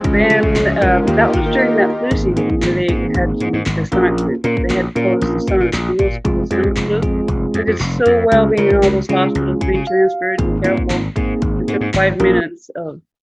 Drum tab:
HH |x-x-x-x-x-x-----|x-x-x-x-x-x-x-x-|x-x-x-x-x-x-x-x-|x-x-x-x-x-x-x-x-|
CP |----x-----------|----x-------x---|----x-------x---|----x-------x---|
SD |----o-----------|----o-------o---|----o-------o---|----o-------o---|
BD |o--o--o---o-----|o--o--o-o-------|---o------o---o-|o--o--o-o-------|

HH |x-x-x-x-x-x-----|x-x-x-x-x-x-x-x-|
CP |----x-----------|----x-------x---|
SD |----o-----------|----o-------o---|
BD |---o------o-----|o--o--o-o-------|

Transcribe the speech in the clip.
Then um, that was during that flu season where they had to, the stomach flu. They had to close the, some of the schools because of stomach flu. I did so well being in all those hospitals, being transferred and careful. It took five minutes of